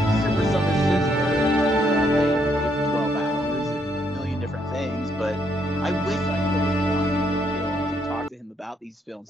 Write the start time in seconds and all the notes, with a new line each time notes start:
Already playing: C#4 E4 A4 E5
0.01 A1 A2
0.22 D4
0.26 G4
0.31 G2 D4 A4 G5
0.35 G1 G4 A4 D5
0.67 F#1 F#2
1.01 E1 E2 D4 G4 G5
1.34 D2
1.69 C#2 E4 A5
2.03 E1 E2
2.37 D2 D4 A4 A5
2.73 C#2
3.09 D2
3.44 E1 E2
3.80 G1 G2
4.15 F#1 F#2
4.32 F#2
4.37 D4
4.41 E4
4.46 A4
4.50 F#1 F#2 D4 E4 A4 E5